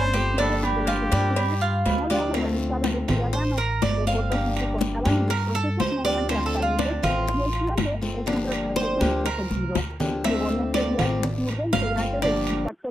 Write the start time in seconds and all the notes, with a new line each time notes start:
Already playing: G1 D4 C5
0.13 A3 C4 F4 G4, cowbell, high conga, short guiro
0.38 D3 F3 A#3 D4 G4 A4, cowbell, high conga, low agogo, long guiro
0.63 G4, high conga, low agogo
0.87 F4, cowbell, high conga, short guiro
1.11 G2 F3 A#3 D4 G4 D5, cowbell, high conga, low agogo, short guiro
1.36 muted steel-string acoustic guitar stroke, cowbell, high conga, low agogo, long guiro
1.61 F4, high conga
1.85 D2, cowbell, high conga, low timbale, low agogo, short guiro
2.10 F3 A#3 D4 G4 D5, cowbell, high conga, short guiro
2.34 D3 A3 C4 F4, high bongo, high conga, high timbale, long guiro
2.59 high bongo, high conga
2.84 high bongo, high conga, high timbale, short guiro
3.08 A1 A3 C4 F4, high conga, low conga, high timbale, short guiro
3.33 C5, muted steel-string acoustic guitar stroke, high bongo, high conga, long guiro
3.57 A#4, high bongo, high conga, high timbale
3.82 G1 D5, high bongo, low bongo, high conga, high timbale, low timbale, short guiro
4.07 A3 C4 F4 F5, high bongo, high conga, short guiro
4.31 D3 F3 A#3 D4 G4, high bongo, high timbale, long guiro
4.56 high bongo, high conga, high timbale
4.81 high bongo, high conga, short guiro
5.05 G2 F3 A#3 D4 G4, high conga, high timbale, short guiro
5.30 A#4, muted steel-string acoustic guitar stroke, high bongo, high conga, high timbale, long guiro
5.55 A4, high bongo, high conga
5.80 D2 C5, high bongo, low bongo, high conga, high timbale, low timbale, short guiro
6.04 F3 A#3 D4 G4 D5, high bongo, high conga, short guiro
6.29 D3 A3 C4 F4 C5, high bongo, high conga, high timbale, long guiro
6.46 A4
6.54 high bongo, high conga
6.62 F4
6.79 D4, high bongo, high conga, high timbale, short guiro
7.02 A1 A3 C4 F4, high conga, low conga, high timbale, short guiro
7.27 muted steel-string acoustic guitar stroke, high bongo, high conga, long guiro
7.53 high bongo, high conga, high timbale
7.77 G1, high bongo, low bongo, high conga, high timbale, short guiro
8.01 A3 C4 F4, high bongo, high conga, short guiro
8.26 D3 F3 A#3 D4 G4, high bongo, high timbale, long guiro
8.52 high bongo, high conga, high timbale
8.76 C5, high bongo, high conga, short guiro
9.01 D2 F3 A#3 D4 G4, high conga, high timbale, short guiro
9.26 A#4, muted steel-string acoustic guitar stroke, high bongo, high conga, high timbale, long guiro
9.50 C2, high bongo, high conga
9.75 D2, high bongo, low bongo, high timbale, short guiro
10.00 F3 A#3 D4 G4, high bongo, low conga, short guiro
10.24 D3 A3 C4 F4 E5, high bongo, high conga, high timbale, long guiro
10.49 high bongo, high conga
10.74 D5, high bongo, high conga, high timbale, short guiro
10.98 A1 A3 C4 F4, high conga, low conga, high timbale, short guiro
11.23 muted steel-string acoustic guitar stroke, high bongo, high conga, low conga, long guiro
11.48 high bongo, high conga, high timbale
11.73 G1 F5, high bongo, low bongo, high conga, high timbale, low timbale, short guiro
11.97 A3 C4 F4, high bongo, high conga, short guiro
12.22 D3 F3 A#3 D4 G4 D5, high bongo, high conga, high timbale, long guiro
12.47 high bongo, high conga, high timbale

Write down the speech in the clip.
a los tiempos donde las elecciones no las organizaban los ciudadanos, los votos no se contaban y los procesos no eran transparentes y el plan B es un retroceso en este sentido. Llegó Néstor Díaz Iturbe, integrante del impacto